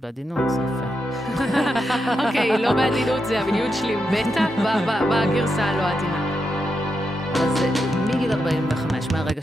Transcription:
0.36 2.65 C2 soft
0.36 2.65 C3 soft
0.36 2.64 C4 medium
0.36 4.98 C4 medium
0.36 2.65 E4 soft
0.36 4.98 E4 soft
0.36 2.66 G4 soft
0.36 2.65 G4 soft
0.36 2.67 B4 medium
0.36 2.66 B4 medium
2.68 4.98 A1 soft
2.68 4.98 A2 medium
2.68 4.97 C4 soft
2.68 4.97 E4 soft
2.68 9.35 G4 soft
2.68 4.98 G4 soft
2.68 4.99 A4 medium
2.68 4.98 A4 medium
5.00 7.30 G1 medium
5.00 7.30 G2 medium
5.00 7.31 D4 soft
5.00 7.30 D4 medium
5.00 7.30 F4 soft
5.00 7.31 F4 medium
5.00 7.30 G4 soft
5.00 9.35 B4 medium
5.00 7.31 B4 medium
7.33 9.35 C2 soft
7.33 9.35 C3 medium
7.33 9.35 C4 medium
7.33 9.35 E4 soft
7.33 9.35 G4 soft
7.33 9.35 B4 medium
7.33 snare soft
7.56 snare soft
7.75 snare soft
7.93 high tom soft
8.13 high tom medium
8.32 mid tom medium
8.51 mid tom medium
8.71 mid tom medium
8.90 mid tom medium
9.10 floor tom medium
9.30 floor tom medium

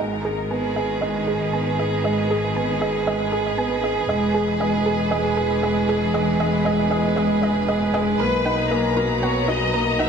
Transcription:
0.00 4.07 G#1 medium
0.00 4.09 D#3 medium
0.00 0.14 G#3 medium
0.00 0.91 A#4 medium
0.25 0.49 G#4 medium
0.25 0.28 G#4 medium
0.50 0.75 B3 medium
0.50 10.09 B4 medium
0.50 0.54 G#5 medium
0.56 9.65 G#4 medium
0.76 1.00 G#4 medium
0.76 0.83 D#5 medium
1.01 1.16 G#3 medium
1.01 1.09 D#5 medium
1.27 1.52 G#4 medium
1.27 1.30 G#4 medium
1.53 1.77 B3 medium
1.53 1.56 G#5 medium
1.78 2.02 G#4 medium
1.78 1.86 D#5 medium
2.04 2.19 G#3 medium
2.04 2.12 D#5 medium
2.30 2.54 G#4 medium
2.30 2.33 G#4 loud
2.56 2.80 B3 medium
2.56 2.59 G#5 medium
2.81 3.05 G#4 medium
2.81 2.89 D#5 medium
3.07 3.22 G#3 loud
3.07 3.14 D#5 medium
3.32 3.57 G#4 medium
3.32 3.35 G#4 medium
3.57 3.82 B3 medium
3.57 3.61 G#5 medium
3.83 4.07 G#4 medium
3.83 3.91 D#5 medium
4.08 8.16 E1 medium
4.08 8.19 E3 medium
4.08 4.24 G#3 loud
4.08 4.16 D#5 medium
4.34 4.38 G#4 loud
4.34 4.58 G#4 medium
4.60 4.75 G#3 loud
4.60 4.68 D#5 medium
4.86 5.10 G#4 medium
4.86 4.89 G#4 loud
5.11 5.26 G#3 loud
5.11 5.19 D#5 medium
5.37 5.40 G#4 loud
5.37 5.61 G#4 medium
5.63 5.78 G#3 loud
5.63 5.70 D#5 medium
5.88 6.12 G#4 medium
5.88 5.92 G#4 loud
6.14 6.29 G#3 loud
6.14 6.22 D#5 medium
6.40 6.55 G#3 loud
6.40 6.47 D#5 medium
6.65 6.80 G#3 loud
6.65 6.73 D#5 medium
6.91 7.06 G#3 loud
6.91 6.99 D#5 medium
7.16 7.31 G#3 loud
7.16 7.25 D#5 medium
7.42 7.57 G#3 loud
7.42 7.50 D#5 medium
7.68 7.83 G#3 loud
7.68 7.76 D#5 medium
7.94 8.08 G#3 loud
7.94 8.01 D#5 medium
8.20 10.09 B1 medium
8.20 10.09 F#3 medium
8.20 8.44 A#3 medium
8.20 8.23 A#4 loud
8.20 8.93 B4 loud
8.45 8.60 D#4 medium
8.45 8.48 F#5 medium
8.65 10.09 A#5 medium
8.71 8.85 A#3 loud
8.71 8.78 D#5 medium
8.97 9.21 F#4 medium
8.97 9.00 A#4 loud
9.22 9.47 B3 medium
9.22 9.46 C#5 medium
9.22 9.25 F#5 medium
9.48 9.72 F#4 medium
9.48 9.55 D#5 medium
9.48 10.00 D#5 medium
9.74 9.98 A#3 medium
9.74 9.77 A#4 loud
9.99 10.09 D#4 loud
9.99 10.09 E5 medium
9.99 10.02 F#5 medium

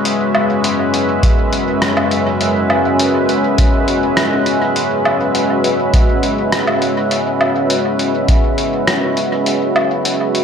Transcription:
0.00 10.44 G#3 medium
0.00 10.44 C#4 medium
0.00 10.44 F#4 medium
0.00 10.44 B4 medium
0.00 10.44 E5 medium
0.05 4.76 F#2 medium
0.05 closed hi-hat medium
0.35 low woodblock medium
0.64 closed hi-hat medium
0.94 closed hi-hat soft
1.23 kick loud
1.23 closed hi-hat medium
1.53 closed hi-hat soft
1.82 cross-stick loud
1.82 closed hi-hat medium
1.97 low woodblock medium
2.11 closed hi-hat soft
2.41 closed hi-hat medium
2.70 low woodblock medium
2.99 closed hi-hat medium
3.29 closed hi-hat soft
3.58 kick loud
3.58 closed hi-hat medium
3.88 closed hi-hat soft
4.17 cross-stick loud
4.17 closed hi-hat medium
4.46 closed hi-hat soft
4.76 closed hi-hat soft
5.05 low woodblock medium
5.35 closed hi-hat soft
5.64 closed hi-hat soft
5.94 kick loud
5.94 closed hi-hat medium
6.23 closed hi-hat soft
6.52 cross-stick medium
6.52 closed hi-hat medium
6.67 low woodblock medium
6.82 closed hi-hat soft
7.11 closed hi-hat medium
7.41 low woodblock medium
7.70 closed hi-hat soft
7.99 closed hi-hat soft
8.28 kick loud
8.28 closed hi-hat medium
8.58 closed hi-hat soft
8.88 cross-stick medium
8.88 closed hi-hat soft
9.17 closed hi-hat soft
9.46 10.44 F#2 medium
9.46 closed hi-hat medium
9.76 low woodblock medium
10.05 closed hi-hat soft
10.35 closed hi-hat soft

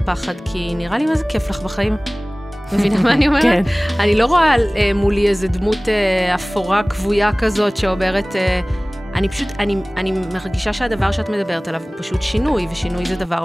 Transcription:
0.00 0.22 E1 loud
0.00 1.11 C#3 medium
0.00 1.11 E3 medium
0.00 1.11 A3 medium
0.00 12.10 E4 medium
0.00 1.13 F#4 medium
0.00 0.90 C#5 medium
0.00 1.11 C#5 medium
0.00 0.59 E5 medium
0.00 kick medium
0.23 snare loud
0.23 closed hi-hat medium
0.46 0.90 E1 loud
0.46 2.65 A4 medium
0.69 closed hi-hat medium
0.91 1.20 C#5 medium
0.91 closed hi-hat soft
0.99 closed hi-hat medium
1.07 closed hi-hat medium
1.14 1.37 E1 loud
1.14 4.77 D3 medium
1.14 4.77 G3 medium
1.14 12.10 G3 medium
1.14 12.10 D4 medium
1.14 12.10 E4 medium
1.14 2.99 D5 medium
1.14 4.77 D5 medium
1.14 kick loud
1.14 closed hi-hat medium
1.37 1.81 E1 loud
1.37 kick medium
1.60 closed hi-hat medium
1.83 3.17 G1 loud
1.83 2.58 G5 medium
1.83 kick medium
2.06 snare loud
2.06 closed hi-hat medium
2.52 4.13 F#5 medium
2.52 closed hi-hat medium
2.74 4.47 E5 medium
2.74 closed hi-hat soft
2.83 closed hi-hat medium
2.90 closed hi-hat medium
2.98 closed hi-hat medium
3.21 3.56 E1 loud
3.21 kick medium
3.43 closed hi-hat medium
3.55 3.66 D1 loud
3.66 4.10 E2 loud
3.66 5.51 D5 medium
3.66 kick medium
3.88 4.87 B4 medium
3.88 snare loud
3.88 closed hi-hat medium
4.12 4.56 E1 loud
4.35 6.55 A4 medium
4.35 closed hi-hat medium
4.58 4.80 E1 loud
4.58 5.55 G4 medium
4.58 kick medium
4.58 closed hi-hat medium
4.69 closed hi-hat medium
4.81 5.03 E1 loud
4.81 12.10 C3 medium
4.81 12.10 C4 medium
4.81 6.79 C5 loud
4.81 12.10 E5 medium
4.81 kick loud
4.81 closed hi-hat medium
5.04 5.48 E1 loud
5.04 kick medium
5.26 closed hi-hat medium
5.49 6.83 E1 loud
5.49 7.09 F#5 medium
5.49 kick medium
5.72 snare loud
5.72 closed hi-hat medium
6.17 7.90 E5 medium
6.17 closed hi-hat medium
6.41 8.26 D5 medium
6.41 closed hi-hat soft
6.49 closed hi-hat medium
6.56 closed hi-hat medium
6.64 closed hi-hat medium
6.87 7.31 E1 loud
6.87 kick medium
7.10 closed hi-hat medium
7.33 7.55 E1 loud
7.33 8.30 C5 medium
7.33 kick medium
7.56 snare loud
7.56 closed hi-hat medium
7.79 8.23 E1 loud
7.79 9.98 A4 medium
8.02 closed hi-hat medium
8.24 8.53 B4 medium
8.24 closed hi-hat soft
8.32 closed hi-hat medium
8.40 closed hi-hat medium
8.47 8.69 E1 loud
8.47 10.45 C5 loud
8.47 kick loud
8.47 closed hi-hat medium
8.70 9.14 E1 loud
8.70 kick medium
8.93 closed hi-hat medium
9.16 10.49 G1 loud
9.16 9.91 G5 medium
9.16 kick medium
9.39 snare loud
9.39 closed hi-hat medium
9.85 11.46 F#5 medium
9.85 closed hi-hat medium
10.08 11.80 E5 medium
10.08 closed hi-hat soft
10.15 closed hi-hat medium
10.23 closed hi-hat medium
10.31 closed hi-hat medium
10.53 10.89 E1 loud
10.53 kick medium
10.76 closed hi-hat medium
10.88 10.99 D1 loud
10.99 11.21 E2 loud
10.99 12.20 D5 medium
10.99 kick loud
11.22 13.26 B4 medium
11.68 13.26 A4 medium
11.92 12.88 G4 medium
12.14 12.36 E1 loud
12.14 13.26 C#3 medium
12.14 13.26 E3 medium
12.14 13.26 A3 medium
12.14 13.26 E4 medium
12.14 13.26 C#5 medium
12.14 13.26 C#5 loud
12.14 13.26 A5 medium
12.14 kick loud
12.14 closed hi-hat medium
12.37 12.81 E1 loud
12.37 kick medium
12.37 closed hi-hat medium
12.48 cross-stick loud
12.59 13.26 E4 medium
12.59 closed hi-hat medium
12.82 13.26 E1 loud
12.82 13.26 C#4 medium
12.82 13.26 F#5 medium
12.82 closed hi-hat soft
12.90 closed hi-hat medium
12.98 closed hi-hat medium
13.05 snare loud
13.05 closed hi-hat medium

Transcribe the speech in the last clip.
פחד, כי נראה לי מה זה כיף לך בחיים. מבינה מה אני אומרת? כן. אני לא רואה אה, מולי איזה דמות אה, אפורה כבויה כזאת שאומרת, אה, אני פשוט, אני, אני מרגישה שהדבר שאת מדברת עליו הוא פשוט שינוי, ושינוי זה דבר